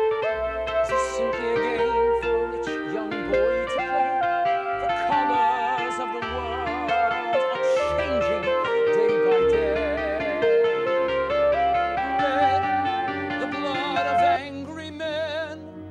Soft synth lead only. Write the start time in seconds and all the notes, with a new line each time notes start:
Already playing: A4
0.23 E5
0.68 E5
0.91 C5
1.28 C5
1.37 A#4
1.80 A#4
3.32 C5
3.77 G5
3.99 G5
4.21 F5
4.65 F5
5.10 A5
6.90 F5
7.34 C5
7.80 D5
8.47 C5
8.68 A#4
10.42 A#4
10.85 C5
11.30 D5
11.54 F5
11.97 G5
13.96 F5